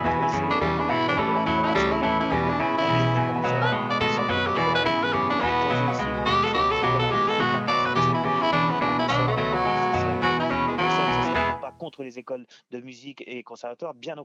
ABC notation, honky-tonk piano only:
X:1
M:4/4
L:1/8
Q:"Swing" 1/4=212
K:E
V:1 name="Honky-tonk piano"
[Beg] [Beg] [Beg] [Beg] [Beg] [Beg] [Bef] [Beg] | [cea] [cea] [cea] [cea] [cea] [cea] [cea] [cea] | [Beg] [Beg] [Beg] [Beb] [Beg] [Beg] [Beg] [Beg] | [Bdf] [Bda] [Bdf] [Bdf] [Bdf] [Bdf] [Bdf] [Bdf] |
[Beg] [Beg] e [Beg] [Beg] [Beg] [Beg] [Beg] | [Bdf] [Bdf] [Bdf] [Bdg] [Bdf] [Bdf] [Bdf] [Bda] | [Bdf] [Bdf] [Bdf] [Bdf] [Bdf] [Bdf] [Bdf] [Bf] | [Beg] [Beg] [Beg] [Beg] [Beg] [Beg] [Beg] [Beg] |
[Bdf] [Bdf] [Bdf] [Bdf] [Bdg] [Bdf] [Bdf] [Bdf] | [Beg] [Beg] [Beg] [Beg] [Bef] [Beg] [Beg] [Beg] | [Beg] z6 z |]